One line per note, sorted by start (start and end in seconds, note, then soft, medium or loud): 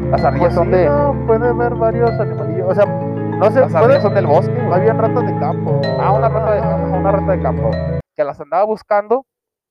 0.00 2.12 D2 medium
0.00 1.91 C3 medium
0.00 0.95 E3 medium
0.00 0.23 C5 medium
0.18 0.39 E5 medium
0.18 0.39 F5 medium
0.35 0.55 C5 medium
0.50 0.70 F4 medium
0.50 0.70 F5 medium
0.66 0.86 C5 medium
0.81 1.02 A4 medium
0.97 2.24 E3 medium
0.97 1.17 C5 medium
0.97 1.17 A5 medium
1.13 1.33 C4 medium
1.13 1.33 C5 medium
1.28 1.49 D4 medium
1.28 1.49 A4 medium
1.44 1.65 F4 medium
1.44 1.64 A5 medium
1.59 1.80 C5 medium
1.76 1.96 F4 medium
1.91 2.24 C3 soft
1.91 2.12 C5 medium
2.07 2.27 E5 medium
2.07 2.27 F5 medium
2.23 5.89 A2 medium
2.23 2.43 A4 medium
2.38 2.59 G#4 medium
2.38 2.59 E5 medium
2.54 2.75 A4 medium
2.70 2.90 G#4 medium
2.85 4.73 E3 medium
2.85 3.06 C#5 medium
2.85 3.06 G#5 medium
3.01 3.22 C#4 medium
3.01 3.22 A4 medium
3.17 3.37 D#4 medium
3.17 3.37 G#4 medium
3.32 3.53 G#4 medium
3.32 3.53 G#5 medium
3.48 3.69 A4 medium
3.64 3.84 G#4 medium
3.80 5.67 C#3 medium
3.80 4.00 C#5 medium
3.95 4.16 D#5 medium
3.95 4.16 E5 medium
4.12 4.32 A4 medium
4.27 4.47 G#4 medium
4.27 4.47 E5 medium
4.43 4.63 A4 medium
4.59 4.79 G#4 medium
4.74 6.01 E3 medium
4.74 4.94 C#5 medium
4.74 4.94 G#5 medium
4.89 5.10 C#4 medium
4.89 5.10 A4 medium
5.05 5.26 D#4 medium
5.05 5.26 G#4 medium
5.21 5.41 G#4 medium
5.21 5.41 G#5 medium
5.37 5.57 A4 medium
5.52 5.73 G#4 medium
5.68 6.01 C#3 medium
5.68 5.88 C#5 medium
5.83 6.04 D#5 medium
5.83 6.04 E5 medium
5.99 8.01 E2 medium
5.99 6.20 B4 medium
6.15 6.36 G#4 medium
6.15 6.36 E5 medium
6.31 6.51 B4 medium
6.46 6.67 G#4 medium
6.62 8.01 E3 medium
6.62 6.83 C#5 medium
6.62 6.83 G#5 medium
6.78 6.99 C#4 medium
6.78 6.99 B4 medium
6.94 7.14 D#4 medium
6.94 7.14 G#4 medium
7.09 7.30 G#4 medium
7.09 7.30 G#5 medium
7.25 7.46 B4 medium
7.42 7.62 G#4 medium
7.57 8.01 C#3 medium
7.57 7.77 C#5 medium
7.73 7.93 D#5 medium
7.73 7.93 E5 soft
7.88 8.01 B4 medium